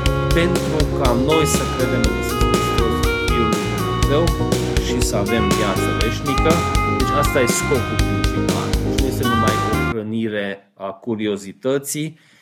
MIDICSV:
0, 0, Header, 1, 5, 480
1, 0, Start_track
1, 0, Tempo, 495868
1, 57, Time_signature, 4, 2, 24, 8
1, 9604, End_track
2, 0, Start_track
2, 0, Title_t, "Alto saxophone"
2, 0, Program_c, 0, 65
2, 0, Note_on_c, 0, 61, 75
2, 541, Note_off_c, 0, 61, 0
2, 1269, Note_on_c, 0, 68, 87
2, 1751, Note_on_c, 0, 65, 73
2, 1766, Note_off_c, 0, 68, 0
2, 1984, Note_off_c, 0, 65, 0
2, 1992, Note_on_c, 0, 65, 84
2, 2232, Note_on_c, 0, 68, 96
2, 2247, Note_off_c, 0, 65, 0
2, 2714, Note_on_c, 0, 66, 88
2, 2729, Note_off_c, 0, 68, 0
2, 2952, Note_on_c, 0, 70, 98
2, 2967, Note_off_c, 0, 66, 0
2, 3185, Note_off_c, 0, 70, 0
2, 3189, Note_on_c, 0, 68, 93
2, 3670, Note_on_c, 0, 66, 84
2, 3685, Note_off_c, 0, 68, 0
2, 4384, Note_off_c, 0, 66, 0
2, 5110, Note_on_c, 0, 66, 88
2, 5551, Note_off_c, 0, 66, 0
2, 5590, Note_on_c, 0, 63, 77
2, 5807, Note_off_c, 0, 63, 0
2, 5826, Note_on_c, 0, 63, 83
2, 5932, Note_off_c, 0, 63, 0
2, 6068, Note_on_c, 0, 68, 101
2, 6510, Note_off_c, 0, 68, 0
2, 6545, Note_on_c, 0, 68, 91
2, 6787, Note_on_c, 0, 67, 96
2, 6802, Note_off_c, 0, 68, 0
2, 7027, Note_on_c, 0, 65, 89
2, 7042, Note_off_c, 0, 67, 0
2, 7507, Note_on_c, 0, 63, 74
2, 7521, Note_off_c, 0, 65, 0
2, 8222, Note_off_c, 0, 63, 0
2, 8949, Note_on_c, 0, 67, 103
2, 9426, Note_on_c, 0, 65, 88
2, 9440, Note_off_c, 0, 67, 0
2, 9604, Note_off_c, 0, 65, 0
2, 9604, End_track
3, 0, Start_track
3, 0, Title_t, "FM electric piano"
3, 0, Program_c, 1, 5
3, 0, Control_c, 1, 64, 127
3, 0, Note_on_c, 1, 49, 55
3, 0, Note_on_c, 1, 61, 63
3, 0, Note_on_c, 1, 65, 61
3, 0, Note_on_c, 1, 68, 62
3, 0, Note_on_c, 1, 72, 74
3, 50, Note_off_c, 1, 61, 0
3, 50, Note_on_c, 1, 61, 64
3, 55, Note_off_c, 1, 65, 0
3, 55, Note_on_c, 1, 65, 63
3, 57, Note_off_c, 1, 49, 0
3, 57, Note_on_c, 1, 49, 57
3, 58, Note_off_c, 1, 68, 0
3, 58, Note_on_c, 1, 68, 61
3, 63, Note_off_c, 1, 72, 0
3, 63, Note_on_c, 1, 72, 72
3, 307, Note_off_c, 1, 61, 0
3, 309, Note_off_c, 1, 65, 0
3, 311, Note_off_c, 1, 68, 0
3, 313, Note_off_c, 1, 72, 0
3, 411, Note_on_c, 1, 61, 76
3, 415, Note_on_c, 1, 65, 70
3, 419, Note_on_c, 1, 68, 69
3, 422, Note_on_c, 1, 72, 84
3, 738, Note_off_c, 1, 49, 0
3, 752, Note_off_c, 1, 61, 0
3, 754, Note_off_c, 1, 65, 0
3, 755, Note_off_c, 1, 68, 0
3, 757, Note_off_c, 1, 72, 0
3, 891, Note_on_c, 1, 61, 82
3, 895, Note_on_c, 1, 65, 72
3, 899, Note_on_c, 1, 68, 71
3, 903, Note_on_c, 1, 72, 86
3, 1485, Note_off_c, 1, 61, 0
3, 1487, Note_off_c, 1, 65, 0
3, 1489, Note_off_c, 1, 68, 0
3, 1491, Note_off_c, 1, 72, 0
3, 1731, Note_on_c, 1, 61, 68
3, 1735, Note_on_c, 1, 65, 58
3, 1739, Note_on_c, 1, 68, 59
3, 1743, Note_on_c, 1, 72, 70
3, 1903, Note_off_c, 1, 61, 0
3, 1905, Note_off_c, 1, 65, 0
3, 1907, Note_off_c, 1, 68, 0
3, 1909, Note_off_c, 1, 72, 0
3, 1972, Note_on_c, 1, 59, 67
3, 1976, Note_on_c, 1, 63, 63
3, 1978, Note_on_c, 1, 47, 58
3, 1980, Note_on_c, 1, 66, 60
3, 1984, Note_on_c, 1, 70, 71
3, 1992, Control_c, 1, 64, 0
3, 2143, Control_c, 1, 64, 127
3, 2228, Note_off_c, 1, 59, 0
3, 2230, Note_off_c, 1, 63, 0
3, 2232, Note_off_c, 1, 66, 0
3, 2233, Note_off_c, 1, 70, 0
3, 2331, Note_on_c, 1, 59, 72
3, 2335, Note_on_c, 1, 63, 59
3, 2338, Note_on_c, 1, 66, 58
3, 2341, Note_on_c, 1, 70, 74
3, 2659, Note_off_c, 1, 47, 0
3, 2671, Note_off_c, 1, 59, 0
3, 2673, Note_off_c, 1, 63, 0
3, 2675, Note_off_c, 1, 66, 0
3, 2677, Note_off_c, 1, 70, 0
3, 2810, Note_on_c, 1, 59, 67
3, 2814, Note_on_c, 1, 63, 60
3, 2817, Note_on_c, 1, 66, 63
3, 2822, Note_on_c, 1, 70, 70
3, 3489, Note_off_c, 1, 59, 0
3, 3491, Note_off_c, 1, 63, 0
3, 3492, Note_off_c, 1, 66, 0
3, 3495, Note_off_c, 1, 70, 0
3, 3890, Note_on_c, 1, 59, 67
3, 3895, Note_on_c, 1, 63, 60
3, 3897, Note_on_c, 1, 47, 58
3, 3899, Note_on_c, 1, 66, 62
3, 3903, Note_on_c, 1, 70, 73
3, 4147, Note_off_c, 1, 59, 0
3, 4149, Note_off_c, 1, 63, 0
3, 4151, Note_off_c, 1, 66, 0
3, 4153, Note_off_c, 1, 70, 0
3, 4252, Note_on_c, 1, 59, 80
3, 4255, Note_on_c, 1, 63, 73
3, 4259, Note_on_c, 1, 66, 72
3, 4263, Note_on_c, 1, 70, 90
3, 4578, Note_off_c, 1, 47, 0
3, 4592, Note_off_c, 1, 59, 0
3, 4594, Note_off_c, 1, 63, 0
3, 4595, Note_off_c, 1, 66, 0
3, 4597, Note_off_c, 1, 70, 0
3, 4733, Note_on_c, 1, 59, 76
3, 4737, Note_on_c, 1, 63, 71
3, 4740, Note_on_c, 1, 66, 71
3, 4745, Note_on_c, 1, 70, 85
3, 5325, Note_off_c, 1, 59, 0
3, 5327, Note_off_c, 1, 63, 0
3, 5329, Note_off_c, 1, 66, 0
3, 5331, Note_off_c, 1, 70, 0
3, 5573, Note_on_c, 1, 56, 65
3, 5576, Note_on_c, 1, 60, 60
3, 5579, Note_on_c, 1, 44, 54
3, 5580, Note_on_c, 1, 63, 60
3, 5583, Note_on_c, 1, 67, 76
3, 5590, Control_c, 1, 64, 0
3, 5771, Control_c, 1, 64, 127
3, 6055, Note_off_c, 1, 56, 0
3, 6057, Note_off_c, 1, 60, 0
3, 6059, Note_off_c, 1, 63, 0
3, 6060, Note_off_c, 1, 67, 0
3, 6172, Note_on_c, 1, 56, 68
3, 6176, Note_on_c, 1, 60, 60
3, 6179, Note_on_c, 1, 63, 60
3, 6184, Note_on_c, 1, 79, 72
3, 6259, Note_off_c, 1, 44, 0
3, 6512, Note_off_c, 1, 56, 0
3, 6514, Note_off_c, 1, 60, 0
3, 6516, Note_off_c, 1, 63, 0
3, 6518, Note_off_c, 1, 79, 0
3, 6652, Note_on_c, 1, 56, 67
3, 6655, Note_on_c, 1, 60, 62
3, 6660, Note_on_c, 1, 63, 58
3, 6664, Note_on_c, 1, 67, 70
3, 7330, Note_off_c, 1, 56, 0
3, 7331, Note_off_c, 1, 60, 0
3, 7334, Note_off_c, 1, 63, 0
3, 7335, Note_off_c, 1, 67, 0
3, 7498, Note_on_c, 1, 44, 56
3, 7733, Note_on_c, 1, 56, 66
3, 7737, Note_on_c, 1, 60, 61
3, 7742, Note_on_c, 1, 63, 62
3, 7745, Note_on_c, 1, 67, 74
3, 7988, Note_off_c, 1, 56, 0
3, 7990, Note_off_c, 1, 60, 0
3, 7992, Note_off_c, 1, 63, 0
3, 7994, Note_off_c, 1, 67, 0
3, 8093, Note_on_c, 1, 56, 78
3, 8096, Note_on_c, 1, 60, 72
3, 8099, Note_on_c, 1, 63, 69
3, 8104, Note_on_c, 1, 70, 89
3, 8179, Note_off_c, 1, 44, 0
3, 8432, Note_off_c, 1, 56, 0
3, 8434, Note_off_c, 1, 60, 0
3, 8436, Note_off_c, 1, 63, 0
3, 8438, Note_off_c, 1, 70, 0
3, 8571, Note_on_c, 1, 56, 82
3, 8575, Note_on_c, 1, 60, 74
3, 8578, Note_on_c, 1, 63, 73
3, 8582, Note_on_c, 1, 67, 83
3, 9165, Note_off_c, 1, 56, 0
3, 9167, Note_off_c, 1, 60, 0
3, 9168, Note_off_c, 1, 63, 0
3, 9170, Note_off_c, 1, 67, 0
3, 9411, Note_on_c, 1, 58, 65
3, 9415, Note_on_c, 1, 61, 68
3, 9416, Note_on_c, 1, 51, 57
3, 9418, Note_on_c, 1, 63, 62
3, 9423, Note_on_c, 1, 67, 75
3, 9431, Control_c, 1, 64, 0
3, 9595, Control_c, 1, 64, 127
3, 9604, Note_off_c, 1, 51, 0
3, 9604, Note_off_c, 1, 58, 0
3, 9604, Note_off_c, 1, 61, 0
3, 9604, Note_off_c, 1, 63, 0
3, 9604, Note_off_c, 1, 67, 0
3, 9604, End_track
4, 0, Start_track
4, 0, Title_t, "Picked electric bass"
4, 0, Program_c, 2, 34
4, 56, Note_on_c, 2, 37, 89
4, 327, Note_off_c, 2, 37, 0
4, 415, Note_on_c, 2, 36, 75
4, 506, Note_off_c, 2, 36, 0
4, 536, Note_on_c, 2, 37, 76
4, 716, Note_off_c, 2, 37, 0
4, 774, Note_on_c, 2, 37, 84
4, 955, Note_off_c, 2, 37, 0
4, 1137, Note_on_c, 2, 36, 89
4, 1227, Note_off_c, 2, 36, 0
4, 1376, Note_on_c, 2, 39, 71
4, 1466, Note_off_c, 2, 39, 0
4, 1496, Note_on_c, 2, 37, 84
4, 1676, Note_off_c, 2, 37, 0
4, 1736, Note_on_c, 2, 34, 84
4, 1916, Note_off_c, 2, 34, 0
4, 1978, Note_on_c, 2, 35, 94
4, 2248, Note_off_c, 2, 35, 0
4, 2335, Note_on_c, 2, 32, 77
4, 2426, Note_off_c, 2, 32, 0
4, 2455, Note_on_c, 2, 34, 84
4, 2636, Note_off_c, 2, 34, 0
4, 2694, Note_on_c, 2, 39, 83
4, 2938, Note_off_c, 2, 39, 0
4, 2938, Note_on_c, 2, 35, 80
4, 3117, Note_off_c, 2, 35, 0
4, 3176, Note_on_c, 2, 39, 86
4, 3357, Note_off_c, 2, 39, 0
4, 3537, Note_on_c, 2, 34, 77
4, 3627, Note_off_c, 2, 34, 0
4, 3655, Note_on_c, 2, 33, 78
4, 3746, Note_off_c, 2, 33, 0
4, 3775, Note_on_c, 2, 34, 83
4, 3866, Note_off_c, 2, 34, 0
4, 3898, Note_on_c, 2, 35, 94
4, 4167, Note_off_c, 2, 35, 0
4, 4256, Note_on_c, 2, 34, 81
4, 4346, Note_off_c, 2, 34, 0
4, 4376, Note_on_c, 2, 35, 87
4, 4556, Note_off_c, 2, 35, 0
4, 4614, Note_on_c, 2, 35, 82
4, 4795, Note_off_c, 2, 35, 0
4, 4976, Note_on_c, 2, 34, 83
4, 5067, Note_off_c, 2, 34, 0
4, 5216, Note_on_c, 2, 39, 76
4, 5335, Note_off_c, 2, 39, 0
4, 5335, Note_on_c, 2, 35, 80
4, 5516, Note_off_c, 2, 35, 0
4, 5573, Note_on_c, 2, 32, 88
4, 6025, Note_off_c, 2, 32, 0
4, 6174, Note_on_c, 2, 32, 79
4, 6265, Note_off_c, 2, 32, 0
4, 6297, Note_on_c, 2, 29, 83
4, 6477, Note_off_c, 2, 29, 0
4, 6535, Note_on_c, 2, 31, 81
4, 6716, Note_off_c, 2, 31, 0
4, 6778, Note_on_c, 2, 34, 90
4, 7017, Note_off_c, 2, 34, 0
4, 7017, Note_on_c, 2, 32, 82
4, 7197, Note_off_c, 2, 32, 0
4, 7379, Note_on_c, 2, 36, 77
4, 7469, Note_off_c, 2, 36, 0
4, 7498, Note_on_c, 2, 30, 89
4, 7588, Note_off_c, 2, 30, 0
4, 7618, Note_on_c, 2, 31, 76
4, 7708, Note_off_c, 2, 31, 0
4, 7738, Note_on_c, 2, 32, 87
4, 8008, Note_off_c, 2, 32, 0
4, 8100, Note_on_c, 2, 32, 83
4, 8189, Note_off_c, 2, 32, 0
4, 8219, Note_on_c, 2, 31, 76
4, 8398, Note_off_c, 2, 31, 0
4, 8454, Note_on_c, 2, 32, 88
4, 8635, Note_off_c, 2, 32, 0
4, 8816, Note_on_c, 2, 32, 82
4, 8906, Note_off_c, 2, 32, 0
4, 9056, Note_on_c, 2, 31, 79
4, 9146, Note_off_c, 2, 31, 0
4, 9174, Note_on_c, 2, 32, 91
4, 9355, Note_off_c, 2, 32, 0
4, 9415, Note_on_c, 2, 39, 103
4, 9604, Note_off_c, 2, 39, 0
4, 9604, End_track
5, 0, Start_track
5, 0, Title_t, "Drums"
5, 57, Note_on_c, 9, 36, 104
5, 57, Note_on_c, 9, 42, 71
5, 154, Note_off_c, 9, 36, 0
5, 154, Note_off_c, 9, 42, 0
5, 297, Note_on_c, 9, 42, 67
5, 298, Note_on_c, 9, 36, 81
5, 394, Note_off_c, 9, 42, 0
5, 395, Note_off_c, 9, 36, 0
5, 536, Note_on_c, 9, 42, 76
5, 537, Note_on_c, 9, 38, 101
5, 633, Note_off_c, 9, 42, 0
5, 634, Note_off_c, 9, 38, 0
5, 775, Note_on_c, 9, 36, 85
5, 779, Note_on_c, 9, 42, 58
5, 872, Note_off_c, 9, 36, 0
5, 876, Note_off_c, 9, 42, 0
5, 1015, Note_on_c, 9, 42, 83
5, 1019, Note_on_c, 9, 36, 86
5, 1112, Note_off_c, 9, 42, 0
5, 1116, Note_off_c, 9, 36, 0
5, 1256, Note_on_c, 9, 42, 57
5, 1352, Note_off_c, 9, 42, 0
5, 1494, Note_on_c, 9, 38, 106
5, 1496, Note_on_c, 9, 42, 86
5, 1591, Note_off_c, 9, 38, 0
5, 1593, Note_off_c, 9, 42, 0
5, 1737, Note_on_c, 9, 42, 67
5, 1834, Note_off_c, 9, 42, 0
5, 1977, Note_on_c, 9, 36, 102
5, 1977, Note_on_c, 9, 42, 69
5, 2074, Note_off_c, 9, 36, 0
5, 2074, Note_off_c, 9, 42, 0
5, 2216, Note_on_c, 9, 42, 67
5, 2313, Note_off_c, 9, 42, 0
5, 2335, Note_on_c, 9, 36, 79
5, 2431, Note_off_c, 9, 36, 0
5, 2457, Note_on_c, 9, 42, 80
5, 2458, Note_on_c, 9, 38, 108
5, 2553, Note_off_c, 9, 42, 0
5, 2555, Note_off_c, 9, 38, 0
5, 2694, Note_on_c, 9, 36, 85
5, 2698, Note_on_c, 9, 42, 56
5, 2791, Note_off_c, 9, 36, 0
5, 2795, Note_off_c, 9, 42, 0
5, 2934, Note_on_c, 9, 42, 84
5, 2938, Note_on_c, 9, 36, 88
5, 3031, Note_off_c, 9, 42, 0
5, 3035, Note_off_c, 9, 36, 0
5, 3175, Note_on_c, 9, 42, 59
5, 3177, Note_on_c, 9, 36, 78
5, 3271, Note_off_c, 9, 42, 0
5, 3274, Note_off_c, 9, 36, 0
5, 3414, Note_on_c, 9, 38, 102
5, 3416, Note_on_c, 9, 42, 84
5, 3510, Note_off_c, 9, 38, 0
5, 3512, Note_off_c, 9, 42, 0
5, 3657, Note_on_c, 9, 42, 64
5, 3754, Note_off_c, 9, 42, 0
5, 3897, Note_on_c, 9, 36, 98
5, 3897, Note_on_c, 9, 42, 72
5, 3994, Note_off_c, 9, 36, 0
5, 3994, Note_off_c, 9, 42, 0
5, 4137, Note_on_c, 9, 42, 72
5, 4138, Note_on_c, 9, 36, 86
5, 4233, Note_off_c, 9, 42, 0
5, 4235, Note_off_c, 9, 36, 0
5, 4375, Note_on_c, 9, 42, 79
5, 4377, Note_on_c, 9, 38, 103
5, 4472, Note_off_c, 9, 42, 0
5, 4473, Note_off_c, 9, 38, 0
5, 4614, Note_on_c, 9, 36, 90
5, 4617, Note_on_c, 9, 42, 59
5, 4711, Note_off_c, 9, 36, 0
5, 4714, Note_off_c, 9, 42, 0
5, 4855, Note_on_c, 9, 42, 85
5, 4858, Note_on_c, 9, 36, 85
5, 4952, Note_off_c, 9, 42, 0
5, 4955, Note_off_c, 9, 36, 0
5, 5094, Note_on_c, 9, 42, 59
5, 5190, Note_off_c, 9, 42, 0
5, 5334, Note_on_c, 9, 38, 100
5, 5336, Note_on_c, 9, 42, 93
5, 5430, Note_off_c, 9, 38, 0
5, 5433, Note_off_c, 9, 42, 0
5, 5577, Note_on_c, 9, 42, 66
5, 5674, Note_off_c, 9, 42, 0
5, 5817, Note_on_c, 9, 36, 98
5, 5817, Note_on_c, 9, 42, 68
5, 5914, Note_off_c, 9, 36, 0
5, 5914, Note_off_c, 9, 42, 0
5, 6057, Note_on_c, 9, 42, 68
5, 6154, Note_off_c, 9, 42, 0
5, 6175, Note_on_c, 9, 36, 77
5, 6271, Note_off_c, 9, 36, 0
5, 6295, Note_on_c, 9, 42, 78
5, 6297, Note_on_c, 9, 38, 104
5, 6392, Note_off_c, 9, 42, 0
5, 6393, Note_off_c, 9, 38, 0
5, 6534, Note_on_c, 9, 36, 88
5, 6538, Note_on_c, 9, 42, 58
5, 6631, Note_off_c, 9, 36, 0
5, 6635, Note_off_c, 9, 42, 0
5, 6774, Note_on_c, 9, 42, 81
5, 6778, Note_on_c, 9, 36, 89
5, 6871, Note_off_c, 9, 42, 0
5, 6875, Note_off_c, 9, 36, 0
5, 7014, Note_on_c, 9, 42, 62
5, 7017, Note_on_c, 9, 36, 76
5, 7111, Note_off_c, 9, 42, 0
5, 7114, Note_off_c, 9, 36, 0
5, 7254, Note_on_c, 9, 38, 108
5, 7256, Note_on_c, 9, 42, 91
5, 7351, Note_off_c, 9, 38, 0
5, 7353, Note_off_c, 9, 42, 0
5, 7497, Note_on_c, 9, 42, 65
5, 7594, Note_off_c, 9, 42, 0
5, 7736, Note_on_c, 9, 42, 70
5, 7738, Note_on_c, 9, 36, 103
5, 7833, Note_off_c, 9, 42, 0
5, 7834, Note_off_c, 9, 36, 0
5, 7977, Note_on_c, 9, 42, 70
5, 7978, Note_on_c, 9, 36, 84
5, 8074, Note_off_c, 9, 42, 0
5, 8075, Note_off_c, 9, 36, 0
5, 8215, Note_on_c, 9, 42, 79
5, 8216, Note_on_c, 9, 38, 106
5, 8311, Note_off_c, 9, 42, 0
5, 8313, Note_off_c, 9, 38, 0
5, 8455, Note_on_c, 9, 36, 86
5, 8459, Note_on_c, 9, 42, 57
5, 8552, Note_off_c, 9, 36, 0
5, 8555, Note_off_c, 9, 42, 0
5, 8693, Note_on_c, 9, 42, 82
5, 8698, Note_on_c, 9, 36, 88
5, 8790, Note_off_c, 9, 42, 0
5, 8795, Note_off_c, 9, 36, 0
5, 8934, Note_on_c, 9, 42, 62
5, 9030, Note_off_c, 9, 42, 0
5, 9173, Note_on_c, 9, 38, 109
5, 9175, Note_on_c, 9, 42, 90
5, 9270, Note_off_c, 9, 38, 0
5, 9272, Note_off_c, 9, 42, 0
5, 9417, Note_on_c, 9, 42, 65
5, 9513, Note_off_c, 9, 42, 0
5, 9604, End_track
0, 0, End_of_file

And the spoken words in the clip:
pentru ca noi să credem în Isus Hristos Fiul lui Dumnezeu și să avem viață veșnică. Deci asta e scopul principal. Deci nu este numai o hrănire a curiozității.